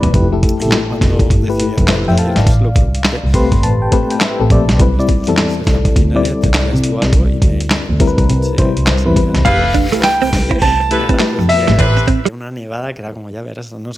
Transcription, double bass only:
0.03 0.12 E1 medium
0.14 0.38 F1 loud
0.61 0.70 A1 medium
1.02 1.30 F1 medium
1.31 1.54 G1 medium
1.78 1.87 F1 medium
2.08 2.16 F2 medium
2.36 2.45 G#1 medium
2.47 2.62 A1 loud
2.76 2.91 C2 medium
3.24 3.32 C2 medium
3.52 3.61 G1 medium
3.63 3.87 A1 medium
4.40 4.49 A1 medium
4.51 4.65 A#1 loud
4.69 4.78 B1 medium
4.80 5.03 C2 loud
5.28 5.36 E2 medium
5.67 5.91 C2 medium
5.96 6.20 D2 loud
6.44 6.53 C2 medium
6.73 6.82 C3 medium
7.03 7.11 B1 medium
7.13 7.28 C2 loud
7.42 7.57 D2 medium
7.89 7.98 D2 medium
8.19 8.27 C2 medium
8.29 8.44 C3 medium
8.59 8.73 C3 medium
8.77 8.86 C2 medium
8.88 9.02 C2 medium
9.06 9.15 E2 medium
9.35 9.44 C2 medium
9.46 9.70 F1 loud
9.93 10.01 C2 soft
10.23 10.31 C2 soft
10.33 10.57 C2 medium
10.62 10.86 C2 medium
11.39 11.48 F2 loud
11.68 11.77 G#1 medium
11.79 12.03 A1 loud

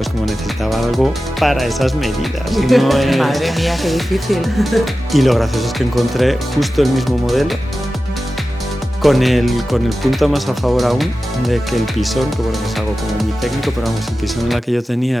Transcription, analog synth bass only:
0.28 0.47 E1 loud
0.72 0.90 E1 loud
1.16 1.34 E1 medium
1.59 1.78 E1 medium
2.03 2.22 E1 loud
2.47 2.66 E1 loud
2.91 3.09 E1 medium
3.35 3.53 E2 loud
3.78 3.97 B1 loud
4.22 4.41 B1 loud
4.66 4.85 B1 medium
5.10 5.28 B1 medium
5.54 5.72 B1 loud
5.97 6.16 B1 loud
6.41 6.60 B1 medium
6.85 7.04 B1 medium
7.29 7.47 G1 loud
7.73 7.91 G1 loud
8.16 8.35 G1 medium
8.60 8.79 G1 medium
9.04 9.22 G1 loud
9.48 9.66 G1 loud
9.92 10.10 G1 medium
10.35 10.54 G2 loud
10.79 10.98 A1 loud
11.23 11.42 A1 loud
11.67 11.85 A1 medium
12.11 12.29 A1 medium
12.54 12.73 A1 loud
12.98 13.17 A1 loud
13.42 13.60 A1 medium
13.86 14.04 A1 medium
14.30 14.48 E1 loud

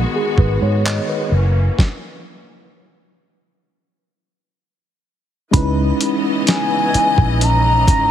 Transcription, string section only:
0.00 1.28 D#3 medium
0.00 1.28 G#3 medium
0.00 1.28 B3 medium
0.00 1.75 F#4 medium
1.31 1.78 E3 medium
1.31 1.78 A#3 medium
1.31 1.78 C#4 medium
5.53 8.11 C#3 medium
5.53 8.11 E3 medium
5.53 7.39 B3 medium
5.53 8.11 D#5 medium
7.41 8.11 C#4 medium

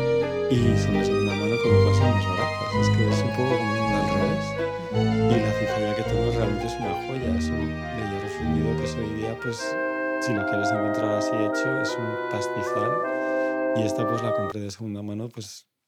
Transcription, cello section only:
0.57 0.87 G2 medium
1.65 1.95 G2 medium
2.73 3.04 G#2 medium
3.84 4.14 G#2 medium
4.94 5.24 A2 medium
6.06 6.36 A#2 medium
7.21 7.54 D#2 soft
8.41 8.73 D#2 soft

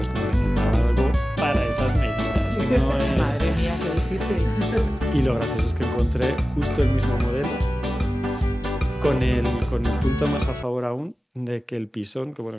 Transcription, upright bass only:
0.00 0.12 B1 medium
0.16 0.31 F#1 medium
0.33 0.73 G1 loud
0.73 1.08 B1 loud
1.14 1.49 A1 loud
1.54 1.74 G1 loud
1.78 1.95 G1 loud
1.95 2.30 A1 loud
2.35 2.70 G1 medium
2.76 3.10 B1 loud
3.16 3.36 A1 medium
3.40 3.54 C#2 medium
3.57 3.91 D2 loud
3.97 4.31 B1 medium
4.38 4.72 A1 medium
4.77 4.97 C#2 medium
5.00 5.15 C#2 medium
5.18 5.53 D2 loud
5.59 5.93 E2 loud
5.99 6.33 D2 medium
6.39 6.59 B1 medium
6.62 6.77 F#1 medium
6.79 7.14 G1 loud
7.20 7.54 D2 medium
7.60 7.95 B1 medium
8.01 8.35 G1 medium
8.41 8.75 G1 loud
8.82 9.16 B1 medium
9.22 9.56 C#2 medium
9.61 9.81 B1 medium
9.84 10.00 C#2 medium
10.02 10.37 D2 loud
10.42 10.63 B1 medium

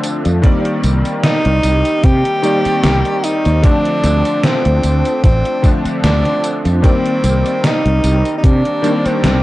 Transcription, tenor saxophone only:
1.24 2.06 D#4 loud
2.04 3.26 G4 loud
3.24 3.65 D#4 loud
3.64 4.46 D4 loud
4.44 5.23 C4 loud
5.24 5.74 C4 loud
6.04 6.61 D4 loud
6.84 7.66 C4 loud
7.64 8.37 D#4 loud
8.38 8.46 D#4 medium
8.44 9.07 D4 loud
9.06 9.43 C4 medium

